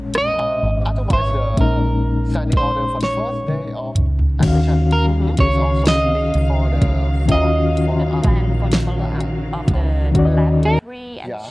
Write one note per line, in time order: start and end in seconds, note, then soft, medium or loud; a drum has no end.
0.00 0.59 A#1 medium
0.00 1.52 A#2 medium
0.00 1.53 G#3 medium
0.00 1.54 C#4 medium
0.00 1.55 C#5 medium
0.14 cross-stick loud
0.14 closed hi-hat medium
0.18 1.13 D#5 medium
0.63 1.06 G#1 medium
1.10 1.54 G#1 medium
1.10 1.60 C#5 medium
1.10 kick medium
1.10 closed hi-hat medium
1.54 4.37 A#2 medium
1.54 4.39 G#3 medium
1.54 kick loud
1.54 closed hi-hat medium
1.58 3.92 A#1 medium
1.58 4.40 C#4 medium
1.58 4.41 D#4 medium
1.58 2.57 A#4 medium
2.52 kick medium
2.52 closed hi-hat medium
2.57 2.99 C5 medium
3.01 4.05 C#5 medium
3.01 snare soft
3.01 closed hi-hat medium
3.48 high tom medium
3.95 4.40 C#2 medium
3.95 closed hi-hat medium
3.95 mid tom medium
4.19 floor tom medium
4.40 10.79 C#3 medium
4.40 7.23 D#3 medium
4.40 10.79 D#3 medium
4.40 7.24 C#4 medium
4.40 10.11 F5 medium
4.40 kick loud
4.40 closed hi-hat medium
4.40 crash medium
4.44 5.35 D#2 loud
4.44 10.79 F#3 medium
4.44 7.26 F#4 medium
4.44 7.27 F5 medium
4.91 5.05 A#4 medium
4.91 closed hi-hat medium
5.37 6.30 C#2 medium
5.37 5.88 C#5 loud
5.37 kick loud
5.37 closed hi-hat medium
5.86 7.30 D#5 medium
5.86 snare loud
5.86 closed hi-hat medium
6.34 6.78 C#2 medium
6.34 closed hi-hat soft
6.82 7.30 C#2 loud
6.82 kick loud
6.82 closed hi-hat medium
7.26 10.09 D#3 medium
7.26 10.10 C#4 medium
7.26 kick loud
7.26 closed hi-hat medium
7.30 8.21 D#2 loud
7.30 7.36 F4 soft
7.30 9.17 D#5 medium
7.30 10.12 F5 medium
7.37 10.14 F#4 medium
7.77 closed hi-hat medium
8.24 9.64 A#1 medium
8.24 kick loud
8.24 closed hi-hat medium
8.72 snare loud
8.72 closed hi-hat medium
9.20 closed hi-hat medium
9.68 10.11 C#2 loud
9.68 kick loud
9.68 closed hi-hat medium
10.12 10.79 D#3 medium
10.12 10.79 C#4 medium
10.12 10.79 D#4 medium
10.12 kick loud
10.12 closed hi-hat medium
10.16 10.79 D#2 loud
10.16 10.79 F#4 medium
10.16 10.23 D5 medium
10.25 10.79 D#5 medium
10.63 10.79 A#4 medium
10.63 closed hi-hat soft